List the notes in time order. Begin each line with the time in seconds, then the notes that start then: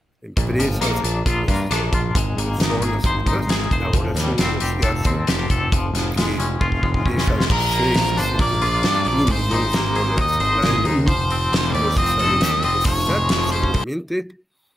0.37 A#1 A#2, kick, closed hi-hat
0.59 G1 F3, closed hi-hat
0.80 A#1 A#3, cross-stick, closed hi-hat
1.04 A#1 D4, closed hi-hat
1.26 A#1 F4, kick, closed hi-hat
1.48 G2 A#3, kick, closed hi-hat
1.71 A#1 D4, cross-stick, closed hi-hat
1.92 A#1 F4, kick, closed hi-hat
2.15 G#1 G#3, kick, closed hi-hat
2.37 G#1 A#3, closed hi-hat
2.58 G#1 D#4, snare, closed hi-hat
2.80 G#1 G#4, closed hi-hat
3.04 G#1 C5, kick, closed hi-hat
3.26 G#1 D#4, kick, closed hi-hat
3.47 G#1 G#4, snare, closed hi-hat
3.71 E1 C5, kick, closed hi-hat
3.93 F1 F3, kick, closed hi-hat
4.15 D#2 G3, snare, closed hi-hat
4.38 F1 C4, snare, closed hi-hat
4.60 F1 G4, closed hi-hat
4.82 F1 A4, kick, closed hi-hat
5.05 D#2 C4, kick, closed hi-hat
5.27 F1 G4, snare, closed hi-hat
5.50 F1 A4, kick, closed hi-hat
5.72 F1 F3, kick, closed hi-hat
5.93 F1 F3, snare, closed hi-hat
6.16 F1 G#3, snare, closed hi-hat
6.38 F1 C#4, closed hi-hat
6.61 F1 F4, kick
6.72 kick
6.83 F1 G#3, kick
6.94 kick
7.05 F1 C#4, kick
7.18 snare
7.27 F1 F4, kick
7.40 snare
7.50 A#1 A#2 A#4, kick, crash
7.72 A#3, open hi-hat
7.94 A#1 F3, snare, open hi-hat
8.17 G1 D4 C5, open hi-hat
8.39 A#1 A#3 D5, kick, open hi-hat
8.62 A#1 F4, open hi-hat
8.83 G2 D4, snare, open hi-hat
9.05 A#1 A#3 D5, open hi-hat
9.27 G#1 G#3, kick, open hi-hat
9.32 C5
9.51 G#1 D#4 C5, open hi-hat
9.73 G#1 A#3, snare, open hi-hat
9.95 G#4, open hi-hat
10.17 D#2 D#4 D#5, kick, open hi-hat
10.40 G#1 C5, open hi-hat
10.62 G#1 G#4, snare, open hi-hat
10.85 D#2 D#4, open hi-hat
11.07 F1 F3 C5, kick, open hi-hat
11.30 C4, open hi-hat
11.52 F1 G3, snare, open hi-hat
11.74 D#2 G4 D5, open hi-hat
11.96 F1 C4 D#5, kick, open hi-hat
12.19 F1 A4, open hi-hat
12.41 D#2 G4, snare, open hi-hat
12.63 F1 C4 D#5, open hi-hat
12.85 F1 F3 C#5, kick, open hi-hat
13.07 F1 G#3, open hi-hat
13.29 F1 F3, snare, open hi-hat
13.52 C#4 C5, open hi-hat
13.63 kick
13.74 C2 G#3, kick, open hi-hat